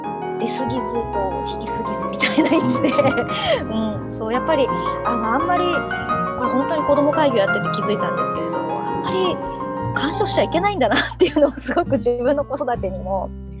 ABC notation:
X:1
M:3/4
L:1/8
Q:1/4=169
K:Ab
V:1 name="Grand piano"
[^G^g] [_G_g] [^G^g] [Bb] [=B=b] [Gg] | [Bb] [Aa]2 [Bb] [cc'] [dd'] | [cc'] [Bb] [cc'] [dd'] [ee'] [ff'] | [ee']4 z2 |
[K:Fm] [cc'] [Bb] [cc'] [dd'] [ee'] [cc'] | [dd'] [ee'] [ff'] [_g_g'] [ee'] [dd'] | [cc'] [Bb] [cc'] [dd'] [=e=e'] [cc'] | [ff'] [ee'] [dd'] [cc'] [ee'] [cc'] |
[Bb] [Aa] [Bb] [cc'] [dd'] [Bb] | [cc'] [Bb] [Aa] [Gg] [Bb] [Aa] |]
V:2 name="Grand piano"
[=E,,,=E,,]2 [^G,=B,=E]2 [G,B,E]2 | [D,,,D,,]2 [A,D_F]2 [A,DF]2 | [A,,,A,,]2 [A,CE]2 [A,CE]2 | [E,,,E,,]2 [A,CE]2 [A,CE]2 |
[K:Fm] [A,,,A,,]2 [A,CF]2 [A,CF]2 | [B,,,,B,,,]2 [_G,B,B]2 [G,B,B]2 | [B,,,,B,,,]2 [=E,CG]2 [E,CG]2 | [A,,,A,,]2 [F,CA]2 [F,CA]2 |
[B,,,,B,,,]2 [G,DG]2 [G,DG]2 | [B,,,,B,,,]2 [G,DG]2 [G,DG]2 |]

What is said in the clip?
出過ぎずこう引き過ぎずみたいな位置で、うん、そうやっぱりあのあんまりこれ本当に子ども会議をやってて気づいたんですけれどあんまり干渉しちゃいけないんだなっていうのをすごく自分の子育てにも